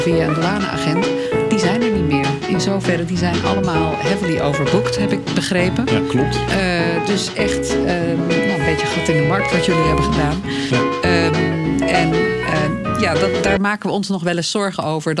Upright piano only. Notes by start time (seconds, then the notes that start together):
0.10 G#3 B3 C#4 E4
1.32 A3 C#4 E4 G#4
2.53 B3 D#4 F#4 B4
3.75 B3 D#4 E4 G#4
5.57 A3 C#4 E4 A4
6.78 B3 D#4 F#4 A4
7.69 B3 C#4 E4 G#4
8.17 B3 C#4 E4 G#4
9.81 B3 C#4 F4 G#4
11.33 C#4 E4 F#4 A4
11.81 C#4 E4 F#4 A4
13.33 B3 D#4 E4 G#4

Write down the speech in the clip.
via een douaneagent, die zijn er niet meer. In zoverre, die zijn allemaal heavily overbooked, heb ik begrepen. Ja, klopt. Uh, dus echt um, nou, een beetje gat in de markt wat jullie hebben ja. gedaan. Ja. Um, en ja, dat, daar maken we ons nog wel eens zorgen over.